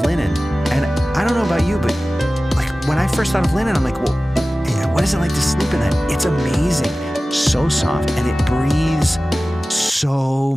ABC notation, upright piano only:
X:1
M:4/4
L:1/8
Q:1/4=97
K:Dmix
V:1 name="Upright piano"
[Dd]2 [B,B]2 [B,B]2 [Dd] [Cc]- | [Cc]3 z3 [Ee]2 | d2 [B,B]2 [A,A]2 [Dd] [Dd]- | [Dd]3 z3 [A,A]2 |]
V:2 name="Upright piano" clef=bass
[D,G,B,]3 z2 [D,G,B,] z2 | z2 [E,G,C]4 [E,G,C] z | [F,A,D]3 z4 z | z [F,CE]6- [F,CE] |]